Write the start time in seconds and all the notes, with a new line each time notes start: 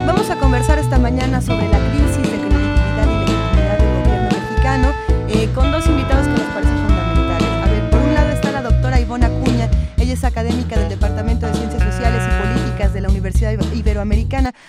Already playing: A1 B2 B3 D#4 F#4 B4 D#5
0.17 A4, finger snap, snare, ride
0.29 muted fingered electric bass stroke
0.43 B1, kick, ride
0.56 snare
0.69 kick, ride
0.82 B2
0.95 B1 B3 D#4 F#4 B4 D#5, kick, ride
1.07 D#2
1.20 B1, finger snap, snare
1.34 high tom
1.46 G#1 E4, mid tom
1.60 floor tom
1.73 A1 A2 C4 E4 G4 A4 C5, kick, crash
1.97 F#1 E3 C4 D4 E4 G4 A4 B4, kick, ride
2.03 D4 C5
2.24 B3 G4 B4, finger snap, snare, ride
2.36 muted fingered electric bass stroke, snare
2.49 G1 E3 C4 D4 A4, kick, ride
2.54 D4
2.76 A1 E3 C4 G4, kick, ride
3.01 C3 A3 C4 E4 G4 A4 C5, kick, ride
3.06 E4
3.13 G1
3.26 A1 E3 C4 A4, finger snap, snare, ride
3.53 A#1 G2 D#4, kick, snare, ride
3.79 B1 B2 B3 D#4 F#4 A4 B4, kick, ride
4.05 A1 B3 D#4 F#4 A4 B4, kick, ride
4.31 A4, finger snap, snare, ride
4.43 muted fingered electric bass stroke
4.57 B1, kick, ride
4.70 snare
4.83 kick, ride
4.96 muted fingered electric bass stroke
5.08 A1 B3 D#4 F#4 A4 B4, kick, ride
5.33 B1, finger snap, snare, ride
5.60 F1, kick, snare, ride
5.64 E4
5.86 F#1 F#2 C4 E4 F#4 A4 C5, kick, ride
6.11 E1 F#3 C4 D4 E4 F#4 A4 B4, kick, ride
6.15 D4 C5
6.37 B3 G4 B4, finger snap, snare, ride
6.50 muted fingered electric bass stroke, snare
6.62 F#1 F#3 D4 E4 A4, kick, ride
6.75 snare
6.89 A1 C3 A3 E4 F#4, kick, ride
7.14 C3 A3 C4 E4 F#4 A4 C5, kick, ride
7.28 G1
7.40 A1 F#3 E4 A4, finger snap, snare, ride
7.66 A#1 A2 D#4, kick, snare, ride
7.92 B1 B2 B3 D#4 F#4 B4 D#5, kick, ride
8.17 A1 B3 D#4 F#4 B4 D#5, kick, ride
8.43 finger snap, snare, ride
8.57 muted fingered electric bass stroke
8.70 B1, kick, ride
8.82 snare
8.95 kick, ride
9.08 muted fingered electric bass stroke
9.21 A1 B3 D#4 F#4 B4 D#5, kick, ride
9.46 B1 D#5, finger snap, snare, ride
9.72 D#2, kick, ride
9.98 E2, kick, closed hi-hat
10.23 kick, closed hi-hat
10.37 E2
10.50 snare, closed hi-hat
10.75 G2 E3, kick, closed hi-hat
10.88 snare
11.01 F#2 D3, kick, closed hi-hat
11.27 E2, kick, closed hi-hat
11.43 D3
11.52 D2, snare, closed hi-hat
11.78 A#1 F#3, kick, closed hi-hat
12.04 B1, kick, closed hi-hat
12.30 kick, closed hi-hat
12.43 B1, closed hi-hat
12.56 snare, closed hi-hat
12.69 closed hi-hat
12.82 A1, kick, closed hi-hat
13.08 A1, kick, closed hi-hat
13.35 B1, kick, closed hi-hat
13.60 D#2, snare, closed hi-hat
13.86 F1, kick, snare, closed hi-hat
14.12 F#1, kick, closed hi-hat
14.38 kick, closed hi-hat